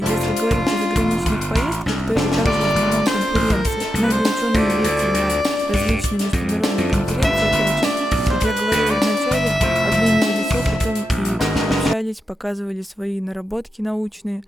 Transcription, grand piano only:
X:1
M:4/4
L:1/8
Q:1/4=100
K:Gdor
V:1 name="Grand piano"
[CDFAd]6- [CDFAd] [CDFAd] | [B,FGAd]6- [B,FGAd] [CEFAd]- | [CEFAd]6 [CEFAd]2 | [A,DFG=B]8 |
[A,CEFc]6 [_A,_C_E_GB]2 |]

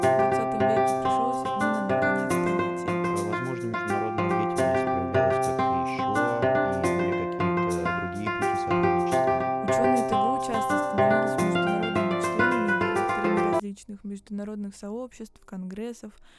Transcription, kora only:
X:1
M:4/4
L:1/16
Q:"Swing 16ths" 1/4=106
K:Flyd
V:1 name="Kora"
G G G3 G3 z3 D3 D2- | D c c3 c3 z3 G3 G2- | G G G3 G3 z3 D3 D2- | D c c3 c3 z3 G3 G2- |
G G G3 G3 z3 D3 D2- | D f g f e d c B c B A G F A G E |]
V:2 name="Kora" clef=bass
C,2 z2 C,2 z C2 z C2 z C,2 z | F,2 z2 F,2 z F2 z F2 z F,2 z | C,2 z2 C,2 z C2 z C2 z C,2 z | F,2 z2 F,2 z F2 z F2 z F,2 z |
C,2 z2 C,2 z C2 z C2 z C,2 z | F,2 z2 F,2 z F2 z F2 z F,2 z |]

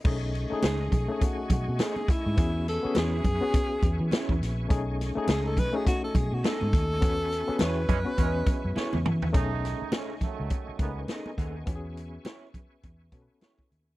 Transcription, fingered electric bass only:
X:1
M:4/4
L:1/16
Q:"Swing 16ths" 1/4=103
K:Bmix
V:1 name="Fingered electric bass" clef=bass
B,,,3 z C,,2 B,,, z3 B,,, B,, z3 G,, | E,,3 z E,,2 F,, z3 E,, E, z E,, ^A,,,2 | B,,,3 z C,,2 B,,, z3 B,,, B,, z G,, D,,2 | E,,3 z E,,2 F,, z E,,2 z F,, z E,, E,2 |
B,,,3 z4 C,, z2 C,,2 z2 D,,2 | E,,4 z4 E,,2 B,, z3 D,,2 |]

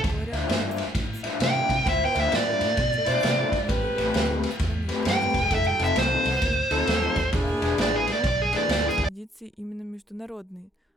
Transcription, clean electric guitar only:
X:1
M:4/4
L:1/8
Q:"Swing" 1/4=132
K:Ddor
V:1 name="Clean electric guitar"
z [DFce] [DFce] z2 [DFce] [DFce] z | z [DFce] [DFce] z2 [DFce] [DFce] z | z [A,CGB] [A,CGB] z2 [A,CGB] [A,CGB] z | z [F,C_EA] [EA] z2 [F,CEA] [F,CEA] z |
z [E,B,D^G] [E,B,DG] z2 [E,B,DG] [E,B,DG] z |]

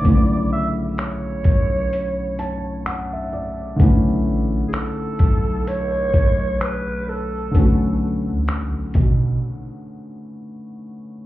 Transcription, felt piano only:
X:1
M:4/4
L:1/16
Q:"Swing 16ths" 1/4=64
K:Bm
V:1 name="Felt piano"
z8 z2 a2 f e d2 | z16 | z16 |]
V:2 name="Felt piano"
[C,D,A,B,E]16 | [D,A,B,CE]16 | [D,A,B,CF]16 |]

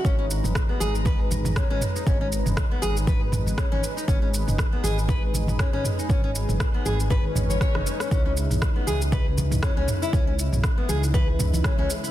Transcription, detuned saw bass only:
X:1
M:4/4
L:1/16
Q:"Swing 16ths" 1/4=119
K:G#m
V:1 name="Detuned saw bass" clef=bass
G,,,3 F,,, z2 G,,,3 G,,,3 z G,,, z2 | G,,,3 F,,, z2 G,,,3 G,,,3 z G,,, z2 | G,,,3 F,,, z2 G,,,3 G,,,3 z G,,, z2 | G,,,3 F,,, z2 G,,,3 G,,,3 z F,,, z2 |
C,,3 B,,, z2 C,,3 C,,3 z C,, z2 | C,,3 B,,, z2 C,,3 C,,3 z C,, z2 |]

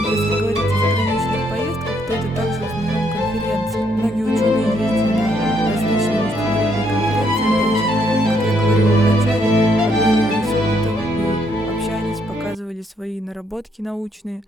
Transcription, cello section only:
X:1
M:2/4
L:1/8
Q:1/4=116
K:Am
V:1 name="Cello section" clef=bass
^G,,2 =G,,2 | F,,2 F,,2 | F,,2 E,,2 | A,,2 A,,2 |
A,,4- | A,,4 | ^G,,4 | A,,4 |
^G,,4 | A,,2 A,,2 | ^G,,2 E,,2 | A,,3 z |]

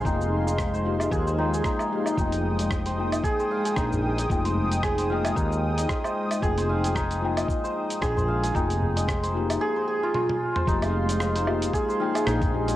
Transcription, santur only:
X:1
M:4/4
L:1/16
Q:"Swing 16ths" 1/4=113
K:Fm
V:1 name="Santur"
E z2 e2 c z2 A c E A E z2 e | E z2 e2 c z2 A c f A E z2 e- | e c z2 A c f A E z2 e2 c z2 | A c f A E z2 e2 c z2 A c f A |
E z2 e2 c z2 A c A F F z2 c | E z2 e2 c z2 A c f A E z2 e |]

